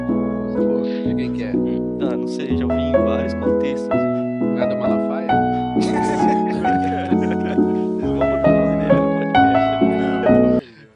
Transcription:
Already playing: B1 C#5
0.08 G#3 B3 E4
0.55 G#3 B3 E4 B4
1.05 B1
1.53 F#3 B3 D#4
2.01 F#3 B3 D#4
2.50 E2
2.70 E5
2.94 G#3 B3 E4 C#5
3.43 G#3 B3 E4 B4
3.91 B2 E5
4.41 G#3 B3 E4
4.62 D#5
4.84 G#3 B3 E4 E5
5.29 B1 F#5
5.76 F#3 A3 D#4
5.96 A5
6.19 F#3 A3 D#4 G#5
6.65 F#2 F#5
7.11 F#3 A3 D#4
7.57 F#3 A3 D#4
8.03 C#2
8.21 E5
8.44 E3 G#3 C#4 D#5
8.90 E3 G#3 C#4 C#5
9.35 A1 F#5
9.55 E5
9.81 F#3 A3 C#4
10.26 B1 F#3 A3 D#5
10.30 B3

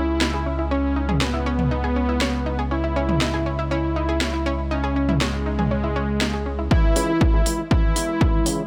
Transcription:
Already playing: C#2 C#3 G#3 E4
0.21 D#4, snare
0.34 G#4
0.46 C#4
0.59 E4
0.71 C#4
0.96 D#4
1.09 G#4, mid tom
1.21 B3 C#4, snare
1.34 E4
1.46 C#4
1.59 mid tom
1.71 D#4
1.84 G#4
1.96 C#4
2.09 E4
2.21 C#4, snare
2.46 D#4
2.59 G#4
2.71 C#4 E4
2.84 E4
2.96 C#4
3.09 mid tom
3.21 D#4, snare
3.34 G#4
3.46 C#4
3.59 E4
3.71 C#4 E4
3.96 D#4
4.09 G#4
4.21 C#4, snare
4.34 E4
4.46 C#4
4.71 C#4 D#4
4.84 G#4
4.96 C#4
5.09 E4, mid tom
5.21 G#3 C#4, snare
5.46 D#4
5.59 G#4, mid tom
5.71 C#4
5.84 E4
5.96 C#4
6.21 D#4, snare
6.34 G#4
6.46 C#4
6.59 E4
6.71 C#3 E3 G#3 C#4 E4, kick
6.84 E4
6.96 C#2 C#4, open hi-hat
7.21 D#4, kick
7.34 C#2 G#4
7.46 C#2 C#4, open hi-hat
7.59 E4
7.71 E3 C#4 E4, kick
7.96 E2 D#4, open hi-hat
8.09 G#4
8.21 C#4, kick
8.34 E4
8.46 C#2 C#4, open hi-hat

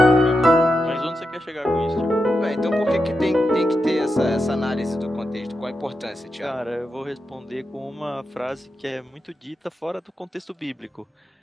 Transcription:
Already playing: B1 B2 F#3 B3 D#4 F#6
0.00 F#5
0.44 E3 B3 E4 E5 B5 E6
1.65 E2 G#4
1.96 G#3 B3 E4
2.10 A4
2.25 G#3 B3 E4 B4
2.57 G#3 B3 E4
2.72 D#5
2.87 E2 C#5
3.19 F#3 B3 D#4
3.34 B4
3.49 F#3 B3 D#4 A4
3.84 F#3 B3 D#4
4.00 G#4
4.16 E2 B2 G#3 B3 E4

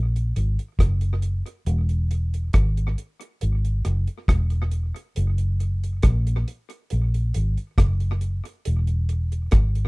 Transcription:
Already playing: A#1
0.16 closed hi-hat
0.36 G#1, closed hi-hat
0.59 closed hi-hat
0.79 F#1, kick, cross-stick, closed hi-hat
1.01 closed hi-hat
1.22 closed hi-hat
1.46 closed hi-hat
1.66 E1, closed hi-hat
1.89 closed hi-hat
2.11 closed hi-hat
2.34 closed hi-hat
2.53 G#1, kick, cross-stick, closed hi-hat
2.77 closed hi-hat
2.98 closed hi-hat
3.21 closed hi-hat
3.41 G#1, closed hi-hat
3.65 closed hi-hat
3.85 F#1, cross-stick, closed hi-hat
4.07 closed hi-hat
4.28 E1, kick, cross-stick, closed hi-hat
4.50 closed hi-hat
4.71 closed hi-hat
4.96 closed hi-hat
5.16 F#1, closed hi-hat
5.38 closed hi-hat
5.60 closed hi-hat
5.84 closed hi-hat
6.02 A#1, kick, cross-stick, closed hi-hat
6.27 closed hi-hat
6.48 closed hi-hat
6.70 closed hi-hat
6.90 A#1, closed hi-hat
7.14 closed hi-hat
7.34 G#1, closed hi-hat
7.57 closed hi-hat
7.78 F#1, kick, cross-stick, closed hi-hat
8.00 closed hi-hat
8.21 closed hi-hat
8.45 closed hi-hat
8.65 E1, closed hi-hat
8.87 closed hi-hat
9.09 closed hi-hat
9.32 closed hi-hat
9.51 G#1, kick, cross-stick, closed hi-hat
9.75 closed hi-hat

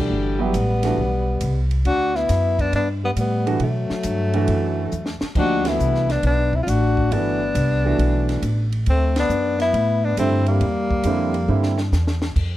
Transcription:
Already playing: D3 E3 G3 A3 D4 F#4
0.10 G1
0.39 F#3 G3 B3 E4 G4
0.53 A1, hi-hat pedal, ride
0.83 E3 A3 D4 F#4, snare, ride
0.97 B1
1.41 C2, hi-hat pedal, ride
1.71 ride
1.85 D2 D4 F#4, ride
2.15 B3 E4, snare
2.29 F#2, snare, hi-hat pedal, ride
2.59 B3 D4, kick, ride
2.73 G2 B3 D4, ride
3.03 G3 B3
3.16 A2 G3 B3, hi-hat pedal, ride
3.46 E3 A3 D4 F#4, ride
3.60 B2 F#3 A3, ride
3.90 muted upright bass stroke, snare
4.03 G2, hi-hat pedal, ride
4.33 E3 A3 D4 F#4, ride
4.48 F#2, ride
4.92 E2, hi-hat pedal
5.06 snare
5.21 muted upright bass stroke, snare
5.35 D2 F3 A#3 D4 D#4 F#4 G4, kick, crash
5.65 E3 A3 B3 D4 E4 F#4, snare, ride
5.79 C2, hi-hat pedal
5.95 snare
6.09 B3 D4, snare, ride
6.23 B1 B3 D4, ride
6.53 C4 E4, kick
6.62 C4 F4
6.67 A1 D4 F#4, hi-hat pedal, ride
6.97 kick
7.11 G1 E3 A3 B3 D4 F#4, ride
7.55 C2, hi-hat pedal, ride
7.85 E3 A3 D4 F#4
7.98 B1, ride
8.29 snare, ride
8.42 A1, hi-hat pedal, ride
8.72 ride
8.86 D2 A3 C4, ride
9.16 B3 D4, snare, ride
9.29 F#2, hi-hat pedal
9.59 B3 E4, snare, ride
9.73 A2, ride
10.04 B3 D4
10.17 G2 D3 G3 A3 C4 E4, hi-hat pedal, ride
10.46 G3 A#3, ride
10.60 E2, ride
10.91 kick
11.03 F2 D3 G3 C4 E4, hi-hat pedal, ride
11.34 ride
11.48 G2 D3 G3 C4 E4
11.63 snare
11.78 snare
11.92 E2, snare, hi-hat pedal
12.07 snare
12.22 snare
12.36 F2, kick, crash

